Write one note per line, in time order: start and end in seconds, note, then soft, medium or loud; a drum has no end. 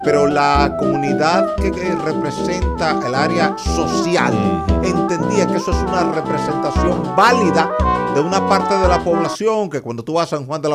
0.03 0.32 F#2 medium
0.03 0.14 F#3 medium
0.03 0.15 D#4 medium
0.03 0.31 E5 loud
0.03 snare soft
0.28 0.39 F#3 medium
0.28 0.40 D#4 soft
0.28 0.44 F#5 loud
0.28 snare soft
0.43 0.55 G5 medium
0.43 snare soft
0.55 0.83 E2 medium
0.55 0.65 G3 medium
0.55 0.66 E4 medium
0.55 0.72 F#5 medium
0.55 kick medium
0.70 0.83 E5 medium
0.79 0.90 G3 medium
0.79 0.93 E4 medium
0.79 0.93 D#5 loud
0.79 snare soft
0.93 1.09 G5 medium
1.06 1.35 B1 medium
1.06 1.16 G3 medium
1.06 1.17 E4 medium
1.06 1.34 F#5 loud
1.06 snare soft
1.32 1.42 G3 medium
1.32 1.44 E4 medium
1.32 1.46 E5 loud
1.32 snare soft
1.45 1.57 D#5 medium
1.45 snare soft
1.58 1.87 E2 medium
1.58 1.68 G3 medium
1.58 1.70 E4 medium
1.58 1.85 B4 medium
1.58 kick medium
1.72 snare soft
1.83 1.94 G3 medium
1.83 1.96 E4 medium
1.83 2.00 A4 medium
1.83 snare soft
1.98 2.11 G4 medium
1.98 snare soft
2.09 2.33 B1 medium
2.09 2.20 G3 medium
2.09 2.22 E4 medium
2.09 2.60 A4 medium
2.09 snare soft
2.24 snare soft
2.36 2.60 D#2 loud
2.36 2.47 G3 medium
2.36 2.47 E4 medium
2.36 snare soft
2.50 snare soft
2.61 2.90 E2 medium
2.61 2.77 B4 medium
2.61 kick loud
2.75 2.89 A4 medium
2.75 snare soft
2.88 2.98 G3 medium
2.88 2.99 E4 medium
2.88 3.01 G4 medium
2.88 snare soft
3.01 3.12 F#4 medium
3.13 3.42 B1 loud
3.13 3.41 F#4 medium
3.13 snare soft
3.29 snare soft
3.38 3.49 G3 medium
3.38 3.51 E4 soft
3.38 3.53 G4 medium
3.38 snare soft
3.52 3.64 A4 medium
3.65 3.95 E2 loud
3.65 3.92 G4 medium
3.65 kick medium
3.80 snare soft
3.91 4.01 G3 medium
3.91 4.02 E4 medium
3.91 4.04 F#4 loud
3.91 snare soft
4.02 4.17 E4 medium
4.16 4.46 B1 loud
4.16 4.25 G4 medium
4.16 snare soft
4.24 4.33 A4 medium
4.30 4.67 G4 loud
4.30 snare soft
4.43 4.54 G3 medium
4.43 4.54 E4 medium
4.43 snare soft
4.67 4.96 E2 loud
4.67 4.81 E4 medium
4.67 kick loud
4.83 4.95 F#4 medium
4.83 snare soft
4.94 5.05 G3 medium
4.94 5.06 E4 medium
4.94 5.09 G4 medium
4.94 snare soft
5.08 5.23 A4 medium
5.18 5.47 B1 loud
5.18 5.36 B4 loud
5.18 snare soft
5.35 5.62 A4 medium
5.35 snare soft
5.47 5.57 G3 medium
5.47 5.58 E4 medium
5.47 snare soft
5.61 5.75 C5 medium
5.71 6.00 E2 medium
5.71 5.87 G4 medium
5.71 5.87 B4 loud
5.71 kick medium
5.86 6.14 F#4 medium
5.86 6.14 A4 medium
5.86 snare soft
5.98 6.09 G3 medium
5.98 6.09 E4 medium
5.98 snare soft
6.12 6.24 E4 medium
6.12 6.26 G4 medium
6.12 snare soft
6.23 6.52 C2 loud
6.23 6.51 E4 medium
6.23 6.51 A4 loud
6.23 snare soft
6.38 snare soft
6.50 6.60 G3 medium
6.50 6.61 E4 soft
6.50 6.77 E4 medium
6.50 6.75 G4 medium
6.50 snare soft
6.64 snare soft
6.75 7.04 B1 loud
6.75 6.89 D#4 loud
6.75 6.88 F#4 loud
6.75 kick loud
6.90 6.99 E4 medium
6.90 6.99 G4 medium
6.90 snare soft
6.98 7.07 G4 medium
6.98 7.05 B4 medium
7.02 7.13 F#3 medium
7.02 7.12 D#4 medium
7.02 7.19 F#4 medium
7.02 7.20 A4 medium
7.02 snare soft
7.18 7.29 G4 medium
7.18 7.29 B4 medium
7.27 7.55 F#2 loud
7.27 7.46 F#4 medium
7.27 7.45 C5 loud
7.27 snare soft
7.43 7.72 G4 medium
7.43 7.71 B4 loud
7.43 snare soft
7.54 7.64 F#3 medium
7.54 7.64 D#4 medium
7.54 snare soft
7.70 7.86 B4 medium
7.70 7.83 D#5 loud
7.78 8.07 B1 loud
7.78 7.97 C5 loud
7.78 kick loud
7.84 7.99 F#4 loud
7.94 8.23 B4 loud
7.94 snare soft
7.98 8.25 G4 medium
8.06 8.17 F#3 medium
8.06 8.17 D#4 medium
8.06 snare soft
8.22 8.37 F#4 medium
8.22 8.36 A4 medium
8.31 8.59 F#2 loud
8.31 8.59 B4 loud
8.31 snare soft
8.37 8.60 F#4 medium
8.46 snare soft
8.57 8.68 F#3 medium
8.57 8.67 D#4 medium
8.57 8.87 A4 loud
8.57 snare soft
8.64 8.89 F#4 loud
8.83 9.12 E2 medium
8.83 8.99 G4 loud
8.83 8.98 B4 loud
8.83 kick loud
8.98 snare soft
9.09 9.19 G3 medium
9.09 9.21 E4 medium
9.09 9.26 G4 medium
9.13 9.28 E4 loud
9.24 9.36 D#4 medium
9.24 9.36 F#4 medium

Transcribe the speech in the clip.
Pero la comunidad que, que representa el área social entendía que eso es una representación válida de una parte de la población que cuando tú vas a San Juan de la